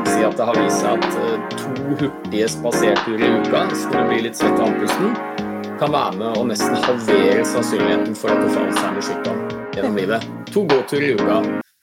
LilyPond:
<<
  \new Staff \with { instrumentName = "Electric grand piano" } { \time 4/4 \key ees \dorian \tempo 4 = 62 <ees ges aes des' f'>16 r16 <ees ges aes des' f'>2~ <ees ges aes des' f'>16 <ees ges aes des' f'>16 r16 <ees aes bes des' ges'>8. | <ees aes bes des' ges'>16 r16 <ees aes bes des' ges'>2~ <ees aes bes des' ges'>16 <ees aes bes des' ges'>16 r16 <des aes bes c' ees'>8. | <des aes bes c' ees'>16 r16 <des aes bes c' ees'>2~ <des aes bes c' ees'>16 r8. <des aes bes c' ees'>8 | }
  \new Staff \with { instrumentName = "Fretless electric bass" } { \clef bass \time 4/4 \key ees \dorian r8 des,16 r8. bes,,16 r8 ges,16 ees,16 ees,16 r16 bes,,8 aes,,16 | aes,,16 r16 ges,16 r8. aes,16 r16 ges,,16 r16 aes,8. aes,,16 r16 bes,16 | r8 aes,16 r8. bes,16 r8 des,16 bes,,16 bes,,16 r16 bes,,16 f,16 aes,,16 | }
  \new DrumStaff \with { instrumentName = "Drums" } \drummode { \time 4/4 <hh bd>16 hh16 hh16 hh16 <hc hh>16 hh16 hh16 <hh bd>16 <hh bd>16 hh16 hh16 hh16 <hc hh>16 hh16 hh16 hh16 | <hh bd>16 hh16 hh16 hh16 <hc hh>16 hh16 <hh bd>16 hh16 <hh bd>16 hh16 <hh bd>16 hh16 <hc hh>16 <hc hh>16 hh16 hh16 | <hh bd>16 hh16 hh16 hh16 <hc hh>16 hh16 hh16 <hh bd>16 <hh bd>16 hh16 hh16 hh16 <hc hh>16 hh16 hh16 hh16 | }
>>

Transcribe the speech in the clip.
si at det har vist seg at uh, to hurtige spaserturer i uka, så du blir litt svett av andpusten, kan være med å nesten halvere sannsynligheten for at du får Alzheimers sykdom gjennom livet. To gåturer i uka.